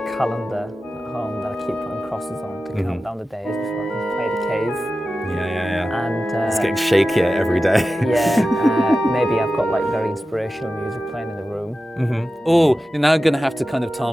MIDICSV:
0, 0, Header, 1, 6, 480
1, 0, Start_track
1, 0, Key_signature, 5, "minor"
1, 0, Tempo, 837989
1, 479, Time_signature, 6, 3, 24, 8
1, 1448, Tempo, 914634
1, 1928, Tempo, 851064
1, 2408, Tempo, 756620
1, 3848, Tempo, 731707
1, 4808, Tempo, 777202
1, 5768, Tempo, 828729
1, 6248, Tempo, 882353
1, 7208, Tempo, 956938
1, 7688, Tempo, 888889
1, 8214, End_track
2, 0, Start_track
2, 0, Title_t, "Oboe"
2, 0, Program_c, 0, 68
2, 0, Note_on_c, 0, 73, 99
2, 308, Note_off_c, 0, 73, 0
2, 476, Note_on_c, 0, 75, 90
2, 1661, Note_off_c, 0, 75, 0
2, 1935, Note_on_c, 0, 83, 99
2, 2657, Note_on_c, 0, 80, 91
2, 2667, Note_off_c, 0, 83, 0
2, 4812, Note_off_c, 0, 80, 0
2, 4827, Note_on_c, 0, 82, 112
2, 6059, Note_off_c, 0, 82, 0
2, 6257, Note_on_c, 0, 79, 64
2, 6901, Note_off_c, 0, 79, 0
2, 6970, Note_on_c, 0, 79, 60
2, 7212, Note_on_c, 0, 82, 57
2, 7220, Note_off_c, 0, 79, 0
2, 7448, Note_on_c, 0, 83, 56
2, 7456, Note_off_c, 0, 82, 0
2, 7691, Note_off_c, 0, 83, 0
2, 8214, End_track
3, 0, Start_track
3, 0, Title_t, "Flute"
3, 0, Program_c, 1, 73
3, 0, Note_on_c, 1, 81, 66
3, 322, Note_off_c, 1, 81, 0
3, 468, Note_on_c, 1, 80, 60
3, 1202, Note_on_c, 1, 79, 58
3, 1211, Note_off_c, 1, 80, 0
3, 1726, Note_off_c, 1, 79, 0
3, 1926, Note_on_c, 1, 75, 86
3, 2176, Note_on_c, 1, 82, 100
3, 2184, Note_off_c, 1, 75, 0
3, 2653, Note_on_c, 1, 80, 83
3, 2663, Note_off_c, 1, 82, 0
3, 2893, Note_on_c, 1, 78, 87
3, 2903, Note_off_c, 1, 80, 0
3, 3014, Note_on_c, 1, 80, 85
3, 3023, Note_off_c, 1, 78, 0
3, 3133, Note_on_c, 1, 78, 81
3, 3142, Note_off_c, 1, 80, 0
3, 3261, Note_on_c, 1, 75, 74
3, 3270, Note_off_c, 1, 78, 0
3, 3371, Note_off_c, 1, 75, 0
3, 3375, Note_on_c, 1, 76, 97
3, 4783, Note_off_c, 1, 76, 0
3, 4816, Note_on_c, 1, 75, 96
3, 5051, Note_on_c, 1, 79, 105
3, 5060, Note_off_c, 1, 75, 0
3, 5524, Note_on_c, 1, 80, 90
3, 5533, Note_off_c, 1, 79, 0
3, 5772, Note_on_c, 1, 82, 90
3, 5780, Note_off_c, 1, 80, 0
3, 6079, Note_off_c, 1, 82, 0
3, 6251, Note_on_c, 1, 79, 70
3, 6946, Note_off_c, 1, 79, 0
3, 7698, Note_on_c, 1, 75, 56
3, 7926, Note_off_c, 1, 75, 0
3, 7946, Note_on_c, 1, 82, 66
3, 8214, Note_off_c, 1, 82, 0
3, 8214, End_track
4, 0, Start_track
4, 0, Title_t, "Clarinet"
4, 0, Program_c, 2, 71
4, 0, Note_on_c, 2, 64, 72
4, 469, Note_off_c, 2, 64, 0
4, 483, Note_on_c, 2, 63, 63
4, 1196, Note_off_c, 2, 63, 0
4, 1214, Note_on_c, 2, 63, 66
4, 1721, Note_off_c, 2, 63, 0
4, 1932, Note_on_c, 2, 63, 93
4, 2185, Note_on_c, 2, 70, 107
4, 2193, Note_off_c, 2, 63, 0
4, 2656, Note_on_c, 2, 68, 96
4, 2666, Note_off_c, 2, 70, 0
4, 2903, Note_on_c, 2, 66, 97
4, 2913, Note_off_c, 2, 68, 0
4, 3030, Note_on_c, 2, 68, 91
4, 3040, Note_off_c, 2, 66, 0
4, 3146, Note_on_c, 2, 66, 100
4, 3155, Note_off_c, 2, 68, 0
4, 3267, Note_on_c, 2, 63, 91
4, 3276, Note_off_c, 2, 66, 0
4, 3378, Note_off_c, 2, 63, 0
4, 3382, Note_on_c, 2, 64, 112
4, 4787, Note_off_c, 2, 64, 0
4, 4816, Note_on_c, 2, 63, 102
4, 5053, Note_on_c, 2, 67, 121
4, 5062, Note_off_c, 2, 63, 0
4, 5526, Note_off_c, 2, 67, 0
4, 5532, Note_on_c, 2, 68, 113
4, 5776, Note_on_c, 2, 70, 106
4, 5784, Note_off_c, 2, 68, 0
4, 6081, Note_off_c, 2, 70, 0
4, 6259, Note_on_c, 2, 67, 81
4, 6950, Note_off_c, 2, 67, 0
4, 7698, Note_on_c, 2, 63, 68
4, 7947, Note_on_c, 2, 70, 85
4, 7955, Note_off_c, 2, 63, 0
4, 8214, Note_off_c, 2, 70, 0
4, 8214, End_track
5, 0, Start_track
5, 0, Title_t, "French horn"
5, 0, Program_c, 3, 60
5, 0, Note_on_c, 3, 57, 66
5, 480, Note_on_c, 3, 59, 62
5, 489, Note_off_c, 3, 57, 0
5, 1213, Note_on_c, 3, 58, 61
5, 1222, Note_off_c, 3, 59, 0
5, 1731, Note_off_c, 3, 58, 0
5, 1932, Note_on_c, 3, 47, 78
5, 2065, Note_on_c, 3, 51, 67
5, 2073, Note_off_c, 3, 47, 0
5, 2184, Note_on_c, 3, 56, 64
5, 2192, Note_off_c, 3, 51, 0
5, 2304, Note_on_c, 3, 59, 65
5, 2312, Note_off_c, 3, 56, 0
5, 2413, Note_on_c, 3, 56, 71
5, 2422, Note_off_c, 3, 59, 0
5, 2538, Note_on_c, 3, 51, 64
5, 2548, Note_off_c, 3, 56, 0
5, 2665, Note_on_c, 3, 47, 75
5, 2675, Note_off_c, 3, 51, 0
5, 2784, Note_on_c, 3, 51, 68
5, 2793, Note_off_c, 3, 47, 0
5, 2899, Note_on_c, 3, 56, 71
5, 2908, Note_off_c, 3, 51, 0
5, 3017, Note_on_c, 3, 59, 67
5, 3027, Note_off_c, 3, 56, 0
5, 3141, Note_on_c, 3, 56, 63
5, 3150, Note_off_c, 3, 59, 0
5, 3264, Note_on_c, 3, 51, 70
5, 3273, Note_off_c, 3, 56, 0
5, 3377, Note_off_c, 3, 51, 0
5, 3381, Note_on_c, 3, 49, 78
5, 3507, Note_on_c, 3, 52, 70
5, 3516, Note_off_c, 3, 49, 0
5, 3621, Note_on_c, 3, 56, 73
5, 3630, Note_off_c, 3, 52, 0
5, 3739, Note_on_c, 3, 58, 70
5, 3748, Note_off_c, 3, 56, 0
5, 3855, Note_on_c, 3, 56, 72
5, 3865, Note_off_c, 3, 58, 0
5, 3981, Note_on_c, 3, 52, 69
5, 3991, Note_off_c, 3, 56, 0
5, 4098, Note_on_c, 3, 49, 77
5, 4107, Note_off_c, 3, 52, 0
5, 4224, Note_on_c, 3, 52, 75
5, 4234, Note_off_c, 3, 49, 0
5, 4345, Note_on_c, 3, 56, 79
5, 4355, Note_off_c, 3, 52, 0
5, 4454, Note_on_c, 3, 58, 77
5, 4464, Note_off_c, 3, 56, 0
5, 4578, Note_on_c, 3, 56, 74
5, 4588, Note_off_c, 3, 58, 0
5, 4699, Note_on_c, 3, 52, 82
5, 4709, Note_off_c, 3, 56, 0
5, 4816, Note_off_c, 3, 52, 0
5, 4823, Note_on_c, 3, 46, 84
5, 4938, Note_on_c, 3, 51, 76
5, 4947, Note_off_c, 3, 46, 0
5, 5053, Note_on_c, 3, 55, 69
5, 5062, Note_off_c, 3, 51, 0
5, 5178, Note_on_c, 3, 58, 69
5, 5188, Note_off_c, 3, 55, 0
5, 5298, Note_on_c, 3, 55, 70
5, 5307, Note_off_c, 3, 58, 0
5, 5419, Note_on_c, 3, 51, 67
5, 5429, Note_off_c, 3, 55, 0
5, 5532, Note_on_c, 3, 46, 78
5, 5541, Note_off_c, 3, 51, 0
5, 5662, Note_on_c, 3, 51, 68
5, 5672, Note_off_c, 3, 46, 0
5, 5785, Note_on_c, 3, 55, 68
5, 5794, Note_off_c, 3, 51, 0
5, 5906, Note_on_c, 3, 58, 61
5, 5915, Note_off_c, 3, 55, 0
5, 6021, Note_on_c, 3, 55, 58
5, 6030, Note_off_c, 3, 58, 0
5, 6142, Note_on_c, 3, 51, 62
5, 6150, Note_off_c, 3, 55, 0
5, 6256, Note_off_c, 3, 51, 0
5, 6266, Note_on_c, 3, 46, 59
5, 6384, Note_on_c, 3, 51, 51
5, 6392, Note_off_c, 3, 46, 0
5, 6499, Note_on_c, 3, 55, 50
5, 6507, Note_off_c, 3, 51, 0
5, 6619, Note_on_c, 3, 58, 48
5, 6627, Note_off_c, 3, 55, 0
5, 6738, Note_on_c, 3, 55, 47
5, 6746, Note_off_c, 3, 58, 0
5, 6861, Note_on_c, 3, 51, 45
5, 6869, Note_off_c, 3, 55, 0
5, 6977, Note_on_c, 3, 46, 51
5, 6985, Note_off_c, 3, 51, 0
5, 7098, Note_on_c, 3, 51, 49
5, 7106, Note_off_c, 3, 46, 0
5, 7215, Note_on_c, 3, 55, 49
5, 7222, Note_off_c, 3, 51, 0
5, 7327, Note_on_c, 3, 58, 46
5, 7334, Note_off_c, 3, 55, 0
5, 7448, Note_on_c, 3, 55, 44
5, 7455, Note_off_c, 3, 58, 0
5, 7569, Note_on_c, 3, 51, 46
5, 7577, Note_off_c, 3, 55, 0
5, 7686, Note_off_c, 3, 51, 0
5, 7690, Note_on_c, 3, 56, 51
5, 7776, Note_off_c, 3, 56, 0
5, 7939, Note_on_c, 3, 56, 42
5, 8026, Note_off_c, 3, 56, 0
5, 8171, Note_on_c, 3, 56, 43
5, 8214, Note_off_c, 3, 56, 0
5, 8214, End_track
6, 0, Start_track
6, 0, Title_t, "Bassoon"
6, 0, Program_c, 4, 70
6, 0, Note_on_c, 4, 37, 67
6, 480, Note_off_c, 4, 37, 0
6, 484, Note_on_c, 4, 39, 58
6, 1197, Note_off_c, 4, 39, 0
6, 1212, Note_on_c, 4, 39, 55
6, 1721, Note_off_c, 4, 39, 0
6, 1934, Note_on_c, 4, 44, 91
6, 2533, Note_off_c, 4, 44, 0
6, 2660, Note_on_c, 4, 39, 78
6, 3259, Note_off_c, 4, 39, 0
6, 3382, Note_on_c, 4, 44, 93
6, 3973, Note_off_c, 4, 44, 0
6, 4098, Note_on_c, 4, 44, 91
6, 4691, Note_off_c, 4, 44, 0
6, 4818, Note_on_c, 4, 43, 94
6, 5405, Note_off_c, 4, 43, 0
6, 5534, Note_on_c, 4, 43, 83
6, 6132, Note_off_c, 4, 43, 0
6, 6257, Note_on_c, 4, 39, 67
6, 6852, Note_off_c, 4, 39, 0
6, 6976, Note_on_c, 4, 46, 53
6, 7572, Note_off_c, 4, 46, 0
6, 7698, Note_on_c, 4, 47, 59
6, 8214, Note_off_c, 4, 47, 0
6, 8214, End_track
0, 0, End_of_file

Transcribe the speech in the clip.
calendar at home that I keep putting crosses on to Mm-hmm. count down the days before I can play the cave. Yeah, yeah, yeah. And uh, it's getting shakier every day. yeah, uh, maybe I've got like very inspirational music playing in the room. Oh, you're now gonna have to kind of tell